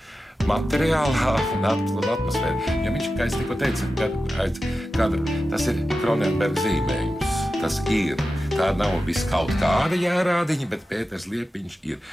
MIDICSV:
0, 0, Header, 1, 6, 480
1, 0, Start_track
1, 0, Key_signature, 1, "major"
1, 0, Tempo, 648649
1, 298, Time_signature, 7, 3, 24, 8
1, 8170, End_track
2, 0, Start_track
2, 0, Title_t, "Hollow-body jazz guitar"
2, 0, Program_c, 0, 26
2, 1028, Note_on_c, 0, 69, 82
2, 1497, Note_off_c, 0, 69, 0
2, 1499, Note_on_c, 0, 71, 82
2, 1731, Note_off_c, 0, 71, 0
2, 1734, Note_on_c, 0, 69, 78
2, 1959, Note_off_c, 0, 69, 0
2, 1977, Note_on_c, 0, 64, 66
2, 2428, Note_off_c, 0, 64, 0
2, 4369, Note_on_c, 0, 66, 81
2, 4857, Note_off_c, 0, 66, 0
2, 4860, Note_on_c, 0, 69, 87
2, 5335, Note_off_c, 0, 69, 0
2, 5338, Note_on_c, 0, 67, 76
2, 6510, Note_off_c, 0, 67, 0
2, 8170, End_track
3, 0, Start_track
3, 0, Title_t, "Synth arpeggio sound"
3, 0, Program_c, 1, 84
3, 540, Note_on_c, 1, 62, 73
3, 748, Note_off_c, 1, 62, 0
3, 778, Note_on_c, 1, 62, 67
3, 1196, Note_off_c, 1, 62, 0
3, 1256, Note_on_c, 1, 62, 75
3, 1675, Note_off_c, 1, 62, 0
3, 1737, Note_on_c, 1, 64, 72
3, 2155, Note_off_c, 1, 64, 0
3, 2220, Note_on_c, 1, 64, 69
3, 2428, Note_off_c, 1, 64, 0
3, 2460, Note_on_c, 1, 67, 66
3, 2877, Note_off_c, 1, 67, 0
3, 2940, Note_on_c, 1, 67, 76
3, 3357, Note_off_c, 1, 67, 0
3, 3418, Note_on_c, 1, 59, 71
3, 3627, Note_off_c, 1, 59, 0
3, 3899, Note_on_c, 1, 62, 77
3, 4108, Note_off_c, 1, 62, 0
3, 4139, Note_on_c, 1, 62, 68
3, 4557, Note_off_c, 1, 62, 0
3, 4620, Note_on_c, 1, 62, 72
3, 5038, Note_off_c, 1, 62, 0
3, 5098, Note_on_c, 1, 64, 78
3, 5516, Note_off_c, 1, 64, 0
3, 5576, Note_on_c, 1, 64, 75
3, 5786, Note_off_c, 1, 64, 0
3, 5818, Note_on_c, 1, 67, 71
3, 6237, Note_off_c, 1, 67, 0
3, 6300, Note_on_c, 1, 67, 76
3, 6718, Note_off_c, 1, 67, 0
3, 6776, Note_on_c, 1, 59, 74
3, 6987, Note_off_c, 1, 59, 0
3, 7016, Note_on_c, 1, 55, 75
3, 7241, Note_off_c, 1, 55, 0
3, 8170, End_track
4, 0, Start_track
4, 0, Title_t, "Tine electric piano"
4, 0, Program_c, 2, 4
4, 297, Note_on_c, 2, 57, 65
4, 302, Note_on_c, 2, 59, 59
4, 309, Note_on_c, 2, 67, 67
4, 1948, Note_off_c, 2, 57, 0
4, 1951, Note_off_c, 2, 59, 0
4, 1954, Note_off_c, 2, 67, 0
4, 1977, Note_on_c, 2, 55, 52
4, 1983, Note_on_c, 2, 59, 51
4, 1987, Note_on_c, 2, 64, 61
4, 3628, Note_off_c, 2, 55, 0
4, 3631, Note_off_c, 2, 59, 0
4, 3633, Note_off_c, 2, 64, 0
4, 3652, Note_on_c, 2, 54, 62
4, 3659, Note_on_c, 2, 62, 62
4, 3663, Note_on_c, 2, 64, 76
4, 5306, Note_off_c, 2, 54, 0
4, 5309, Note_off_c, 2, 62, 0
4, 5311, Note_off_c, 2, 64, 0
4, 5331, Note_on_c, 2, 57, 56
4, 5338, Note_on_c, 2, 59, 51
4, 5346, Note_on_c, 2, 67, 61
4, 6987, Note_off_c, 2, 57, 0
4, 6990, Note_off_c, 2, 59, 0
4, 6994, Note_off_c, 2, 67, 0
4, 7019, Note_on_c, 2, 67, 75
4, 7020, Note_on_c, 2, 57, 68
4, 7021, Note_on_c, 2, 59, 62
4, 7243, Note_off_c, 2, 57, 0
4, 7243, Note_off_c, 2, 67, 0
4, 7244, Note_off_c, 2, 59, 0
4, 8170, End_track
5, 0, Start_track
5, 0, Title_t, "Fretless electric bass"
5, 0, Program_c, 3, 35
5, 301, Note_on_c, 3, 31, 85
5, 393, Note_off_c, 3, 31, 0
5, 422, Note_on_c, 3, 31, 71
5, 701, Note_off_c, 3, 31, 0
5, 777, Note_on_c, 3, 31, 70
5, 1058, Note_off_c, 3, 31, 0
5, 1142, Note_on_c, 3, 43, 72
5, 1514, Note_off_c, 3, 43, 0
5, 1622, Note_on_c, 3, 35, 74
5, 1901, Note_off_c, 3, 35, 0
5, 1978, Note_on_c, 3, 28, 85
5, 2165, Note_off_c, 3, 28, 0
5, 2336, Note_on_c, 3, 28, 70
5, 2524, Note_off_c, 3, 28, 0
5, 2696, Note_on_c, 3, 35, 80
5, 2977, Note_off_c, 3, 35, 0
5, 3059, Note_on_c, 3, 28, 72
5, 3339, Note_off_c, 3, 28, 0
5, 3423, Note_on_c, 3, 28, 81
5, 3515, Note_off_c, 3, 28, 0
5, 3656, Note_on_c, 3, 38, 88
5, 3750, Note_off_c, 3, 38, 0
5, 3777, Note_on_c, 3, 38, 73
5, 4058, Note_off_c, 3, 38, 0
5, 4135, Note_on_c, 3, 38, 72
5, 4417, Note_off_c, 3, 38, 0
5, 4496, Note_on_c, 3, 50, 77
5, 4871, Note_off_c, 3, 50, 0
5, 4973, Note_on_c, 3, 33, 78
5, 5255, Note_off_c, 3, 33, 0
5, 5335, Note_on_c, 3, 31, 85
5, 5524, Note_off_c, 3, 31, 0
5, 5701, Note_on_c, 3, 31, 76
5, 5887, Note_off_c, 3, 31, 0
5, 6058, Note_on_c, 3, 38, 73
5, 6339, Note_off_c, 3, 38, 0
5, 6420, Note_on_c, 3, 31, 70
5, 6700, Note_off_c, 3, 31, 0
5, 6783, Note_on_c, 3, 31, 78
5, 6875, Note_off_c, 3, 31, 0
5, 7017, Note_on_c, 3, 31, 81
5, 7242, Note_off_c, 3, 31, 0
5, 8170, End_track
6, 0, Start_track
6, 0, Title_t, "Drums"
6, 299, Note_on_c, 9, 42, 74
6, 300, Note_on_c, 9, 36, 99
6, 373, Note_off_c, 9, 42, 0
6, 374, Note_off_c, 9, 36, 0
6, 537, Note_on_c, 9, 42, 50
6, 611, Note_off_c, 9, 42, 0
6, 778, Note_on_c, 9, 42, 50
6, 852, Note_off_c, 9, 42, 0
6, 1017, Note_on_c, 9, 38, 87
6, 1017, Note_on_c, 9, 42, 73
6, 1091, Note_off_c, 9, 38, 0
6, 1091, Note_off_c, 9, 42, 0
6, 1257, Note_on_c, 9, 42, 59
6, 1331, Note_off_c, 9, 42, 0
6, 1498, Note_on_c, 9, 42, 69
6, 1572, Note_off_c, 9, 42, 0
6, 1738, Note_on_c, 9, 42, 54
6, 1812, Note_off_c, 9, 42, 0
6, 1979, Note_on_c, 9, 36, 92
6, 1979, Note_on_c, 9, 42, 75
6, 2053, Note_off_c, 9, 36, 0
6, 2053, Note_off_c, 9, 42, 0
6, 2219, Note_on_c, 9, 42, 53
6, 2293, Note_off_c, 9, 42, 0
6, 2459, Note_on_c, 9, 38, 28
6, 2459, Note_on_c, 9, 42, 50
6, 2533, Note_off_c, 9, 38, 0
6, 2533, Note_off_c, 9, 42, 0
6, 2698, Note_on_c, 9, 38, 94
6, 2698, Note_on_c, 9, 42, 68
6, 2772, Note_off_c, 9, 38, 0
6, 2772, Note_off_c, 9, 42, 0
6, 2938, Note_on_c, 9, 42, 55
6, 3012, Note_off_c, 9, 42, 0
6, 3177, Note_on_c, 9, 42, 64
6, 3251, Note_off_c, 9, 42, 0
6, 3417, Note_on_c, 9, 42, 51
6, 3491, Note_off_c, 9, 42, 0
6, 3655, Note_on_c, 9, 42, 71
6, 3657, Note_on_c, 9, 36, 94
6, 3729, Note_off_c, 9, 42, 0
6, 3731, Note_off_c, 9, 36, 0
6, 3897, Note_on_c, 9, 42, 51
6, 3971, Note_off_c, 9, 42, 0
6, 4139, Note_on_c, 9, 42, 48
6, 4213, Note_off_c, 9, 42, 0
6, 4376, Note_on_c, 9, 38, 91
6, 4376, Note_on_c, 9, 42, 69
6, 4450, Note_off_c, 9, 38, 0
6, 4450, Note_off_c, 9, 42, 0
6, 4618, Note_on_c, 9, 42, 61
6, 4692, Note_off_c, 9, 42, 0
6, 4857, Note_on_c, 9, 42, 72
6, 4931, Note_off_c, 9, 42, 0
6, 5097, Note_on_c, 9, 42, 53
6, 5171, Note_off_c, 9, 42, 0
6, 5337, Note_on_c, 9, 36, 99
6, 5337, Note_on_c, 9, 42, 79
6, 5411, Note_off_c, 9, 36, 0
6, 5411, Note_off_c, 9, 42, 0
6, 5577, Note_on_c, 9, 42, 54
6, 5651, Note_off_c, 9, 42, 0
6, 5817, Note_on_c, 9, 38, 29
6, 5817, Note_on_c, 9, 42, 54
6, 5891, Note_off_c, 9, 38, 0
6, 5891, Note_off_c, 9, 42, 0
6, 6058, Note_on_c, 9, 38, 87
6, 6058, Note_on_c, 9, 42, 73
6, 6132, Note_off_c, 9, 38, 0
6, 6132, Note_off_c, 9, 42, 0
6, 6298, Note_on_c, 9, 42, 59
6, 6372, Note_off_c, 9, 42, 0
6, 6539, Note_on_c, 9, 38, 52
6, 6539, Note_on_c, 9, 42, 68
6, 6613, Note_off_c, 9, 38, 0
6, 6613, Note_off_c, 9, 42, 0
6, 6778, Note_on_c, 9, 42, 51
6, 6778, Note_on_c, 9, 45, 76
6, 6852, Note_off_c, 9, 42, 0
6, 6852, Note_off_c, 9, 45, 0
6, 6895, Note_on_c, 9, 43, 72
6, 6969, Note_off_c, 9, 43, 0
6, 7018, Note_on_c, 9, 36, 95
6, 7018, Note_on_c, 9, 49, 81
6, 7092, Note_off_c, 9, 36, 0
6, 7092, Note_off_c, 9, 49, 0
6, 8170, End_track
0, 0, End_of_file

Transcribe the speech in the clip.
materiālā un atmosfēra. Jo viņš, kā es tikko teicu, aiz kadra, tas ir Kronenberga zīmējums. Tas ir. Tā nav viss kaut kāda jārādiņa, bet Pēters Liepiņš ir.